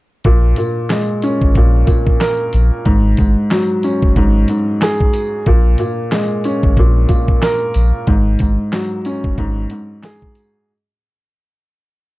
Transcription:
0.24 A#1 A#2, kick, closed hi-hat
0.56 A#2, closed hi-hat, tambourine
0.90 G#3, snare, clap, closed hi-hat
1.22 C#4, closed hi-hat, tambourine
1.42 G#1, kick
1.55 A#1 A#2, kick, closed hi-hat
1.87 A#2, kick, closed hi-hat, tambourine
2.07 kick
2.20 A#4, snare, clap, closed hi-hat
2.53 A#1, closed hi-hat, tambourine
2.85 G#1 G#2, kick, closed hi-hat
3.17 G#1 G#2, kick, closed hi-hat, tambourine
3.51 F#3, snare, clap, closed hi-hat
3.83 C#4, closed hi-hat, tambourine
4.02 F#1, kick
4.16 G#1 G#2, kick, closed hi-hat
4.48 G#2, closed hi-hat, tambourine
4.81 G#4, snare, clap, closed hi-hat
5.00 kick
5.14 closed hi-hat, tambourine
5.46 A#1 A#2, kick, closed hi-hat
5.78 A#2, closed hi-hat, tambourine
6.12 G#3, snare, clap, closed hi-hat
6.44 C#4, closed hi-hat, tambourine
6.63 G#1, kick
6.77 A#1 A#2, kick, closed hi-hat
7.09 A#2, kick, closed hi-hat, tambourine
7.28 kick
7.42 A#4, snare, clap, closed hi-hat
7.74 A#1, closed hi-hat, tambourine
8.07 G#1 G#2, kick, closed hi-hat
8.39 G#1 G#2, kick, closed hi-hat, tambourine
8.72 F#3, snare, clap, closed hi-hat
9.05 C#4, closed hi-hat, tambourine
9.24 F#1, kick
9.38 G#1 G#2, kick, closed hi-hat
9.70 G#2, closed hi-hat, tambourine
10.03 G#4, snare, clap, closed hi-hat
10.22 kick
10.35 closed hi-hat, tambourine

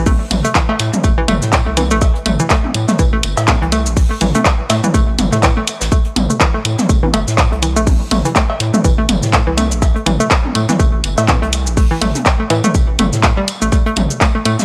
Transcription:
Already playing: A1
0.06 A3, kick, open hi-hat, high tom, cabasa
0.31 A1, closed hi-hat, mid tom, tambourine
0.44 A3, closed hi-hat, cabasa
0.55 E3, kick, snare, clap, tambourine, cabasa
0.69 A3, cowbell
0.79 A2, snare, closed hi-hat, tambourine
0.93 mid tom, high tom, cabasa
1.04 A1 A3, kick, tambourine, cabasa
1.18 A1 E3
1.28 G1 A3, closed hi-hat, mid tom, tambourine
1.42 A2, snare, cabasa
1.52 kick, snare, clap, tambourine, cabasa
1.67 C2 A3
1.77 E3, closed hi-hat, high tom, tambourine, cabasa
1.91 A1 A3, cabasa
2.01 kick, tambourine, cowbell, cabasa
2.15 closed hi-hat
2.26 A1 A3, closed hi-hat, mid tom, tambourine
2.40 E3, cabasa
2.50 A3, kick, snare, clap, tambourine, cabasa
2.64 high tom
2.74 A2, closed hi-hat, tambourine
2.89 A3, snare, mid tom, cabasa
2.99 A1 E3, kick, tambourine, cabasa
3.13 A1 A3
3.23 G1, closed hi-hat, tambourine
3.37 A2, snare, cowbell, cabasa
3.48 A3, kick, snare, clap, high tom, tambourine, cabasa
3.62 C2 E3, closed hi-hat
3.72 A3, closed hi-hat, tambourine, cabasa
3.86 A1, cabasa
3.97 kick, open hi-hat, cabasa
4.11 A3
4.21 A1 E3, closed hi-hat, mid tom, tambourine, cabasa
4.35 A3, closed hi-hat, high tom, cabasa
4.45 kick, snare, clap, tambourine, cabasa
4.69 A2 A3, snare, closed hi-hat, tambourine, cowbell, cabasa
4.84 E3, mid tom, cabasa
4.94 A1 A3, kick, tambourine, cabasa
5.08 A1
5.19 G1, closed hi-hat, mid tom, high tom, tambourine, cabasa
5.32 A2 A3, snare, cabasa
5.42 E3, kick, snare, clap, tambourine, cabasa
5.57 A3
5.67 closed hi-hat, tambourine, cabasa
5.81 A1, snare, tambourine, cabasa
5.92 A3, kick, tambourine, cabasa
6.05 closed hi-hat
6.16 A1, closed hi-hat, mid tom, high tom, tambourine
6.30 A3, cabasa
6.40 E3, kick, snare, clap, tambourine, cabasa
6.54 A3
6.65 A2, closed hi-hat, tambourine
6.78 snare, mid tom, cabasa
6.89 A1 A3, kick, tambourine, cabasa
7.03 A1 E3, high tom
7.13 G1 A3, closed hi-hat, tambourine, cowbell
7.28 A2, snare, cabasa
7.38 kick, snare, clap, tambourine, cabasa
7.52 C2 A3, closed hi-hat
7.62 E3, closed hi-hat, tambourine, cabasa
7.76 A1 A3, cabasa
7.87 kick, open hi-hat, high tom, cabasa
8.11 A1 A3, closed hi-hat, mid tom, tambourine
8.25 E3, closed hi-hat, cabasa
8.35 A3, kick, snare, clap, tambourine, cabasa
8.50 cowbell
8.60 A2, snare, closed hi-hat, tambourine
8.74 A3, mid tom, high tom, cabasa
8.84 A1 E3, kick, tambourine, cabasa
8.98 A1 A3
9.09 G1, closed hi-hat, mid tom, tambourine
9.23 A2, snare, cabasa
9.33 A3, kick, snare, clap, tambourine, cabasa
9.47 C2 E3
9.58 A3, closed hi-hat, high tom, tambourine, cabasa
9.72 A1, cabasa
9.82 kick, tambourine, cowbell, cabasa
9.96 A3, closed hi-hat
10.06 A1 E3, closed hi-hat, mid tom, tambourine
10.20 A3, cabasa
10.30 kick, snare, clap, tambourine, cabasa
10.45 high tom
10.55 A2 A3, closed hi-hat, tambourine
10.69 E3, snare, mid tom, cabasa
10.79 A1 A3, kick, tambourine, cabasa
10.94 A1
11.04 G1, closed hi-hat, tambourine
11.18 A2 A3, snare, cowbell, cabasa
11.28 E3, kick, snare, clap, high tom, tambourine, cabasa
11.42 C2 A3, closed hi-hat
11.53 closed hi-hat, tambourine, cabasa
11.67 A1, cabasa
11.77 A3, kick, open hi-hat, cabasa
11.91 E3
12.01 A1 A3, closed hi-hat, mid tom, tambourine
12.15 closed hi-hat, high tom, cabasa
12.26 kick, snare, clap, tambourine, cabasa
12.40 A3
12.50 A2 E3, snare, closed hi-hat, tambourine, cowbell
12.64 A3, mid tom, cabasa
12.75 A1, kick, tambourine, cabasa
12.89 A1
12.99 G1 A3, closed hi-hat, mid tom, high tom, tambourine
13.13 A2, snare, cabasa
13.23 A3, kick, snare, clap, tambourine, cabasa
13.37 G3
13.48 closed hi-hat, tambourine, cabasa
13.62 A1 A3, cabasa
13.72 A3, kick, tambourine, cabasa
13.86 A3, closed hi-hat
13.96 A1, closed hi-hat, mid tom, high tom, tambourine
14.11 cabasa
14.21 A3, kick, snare, clap, tambourine, cabasa
14.35 A3
14.45 A2 A3, closed hi-hat, tambourine
14.59 snare, mid tom, cabasa

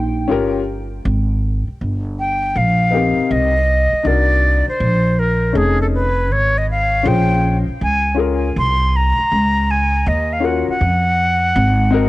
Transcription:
Already playing: A#1 D#4 G5
0.28 G1 C#4 F4 G4 A#4
1.05 G#1
1.68 muted upright bass stroke
1.81 G1
2.19 G5
2.56 A#1 F5
2.91 B3 D#4 G4
2.95 C4 A#4
3.18 muted upright bass stroke
3.31 C2 D#5
3.93 muted upright bass stroke
4.04 C2 D4 D#4 F#4 A#4 D5
4.68 C5, muted upright bass stroke
4.80 A#1
5.19 A#4
5.53 F1 C#4 D#4 G#4 A4
5.57 G#4
5.82 A4
5.95 B4
6.31 G#1 C#5
6.58 D#5
6.71 F5
7.03 A#1 C#4 F4 G#4
7.07 C5 G5
7.68 muted upright bass stroke
7.81 C#2 G#5
8.15 C#4 F4 G#4
8.19 A#4
8.56 C2 C6
8.96 A#5
9.18 muted upright bass stroke
9.32 C#2
9.71 G#5
10.06 D#2 D#5
10.33 F5
10.40 C#4 F4 F#4 A#4
10.45 F#5
10.68 F#5, muted upright bass stroke
10.81 F2
11.56 G#1
11.91 C4 D#4 F#4 A#4

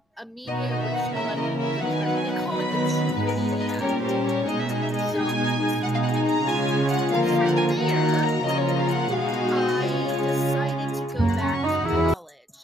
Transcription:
0.47 B2 D#3 B3 D#4 F#4 D#5
0.60 C#5
0.70 B3 D#4 F#4 D#5
0.82 E5
0.92 B3 D#4 F#4 F#5
1.14 C#3 E3 A#3 C#4 E4 A#4 E5
1.37 A#3 C#4 E4 A#4 D#5
1.58 A#3 C#4 E4 A#4 E5
1.81 D#3 F#3 B3 D#4 B4 F#5
1.94 G#5
2.03 F#3 B3 D#4 B4 F#5
2.15 G#5
2.26 F#3 B3 D#4 B4 F#5
2.48 D#3 F#3 B3 D#4 B4 B5
2.71 F#3 B3 D#4 B4
2.93 F#3 B3 D#4 B4
3.15 G#2 G#3 B3 D#4 B4
3.27 A#4
3.37 G#3 B3 D#4 B4
3.50 C#5
3.60 G#3 B3 D#4 B4 D#5
3.81 A#2 G3 C#4 G4 A#4 C#5
4.03 G3 C#4 G4 A#4 C5
4.25 G3 C#4 G4 A#4 C#5
4.48 B2 G#3 D#4 G#4 D#5
4.60 E5
4.70 G#3 D#4 G#4 D#5
4.82 E5
4.93 G#3 D#4 G#4 D#5
5.16 B2 G#3 D#4 G#4 G#5
5.38 G#3 D#4 G#4
5.60 G#3 D#4 G#4
5.81 B2 G#3 D#4 G#4 F#5
5.94 F5
6.03 F#5
6.16 G#5
6.26 A#5
6.47 C#3 G#3 C#4 F4 G#4 G#5
6.91 F#5
7.12 D3 F3 A#3 F4 A#4 F5
7.24 D#5
7.35 F5
7.46 F#5
7.57 G#5
7.78 D#3 F#3 A#3 D#4 F#4 A#4 F#5
8.22 A#5
8.44 C#3 F3 C#4 F4 A#4 D#5
8.56 C#5
8.68 D#5
8.80 F5
8.90 F#5
9.12 B2 G#3 D#4 F#4 G#4 F5
9.58 D#5
9.81 C#3 G#3 C#4 F4 G#4 C#5
11.18 F#2 A#3 F#4 C#5 F#5 A#5
11.30 F#5
11.41 C#4 A#5 C#6
11.54 C#6
11.64 D#4 A#5 D#6
11.76 F#5
11.85 E2 E4 G#4 A#4 E6
11.97 C#5
12.08 E5

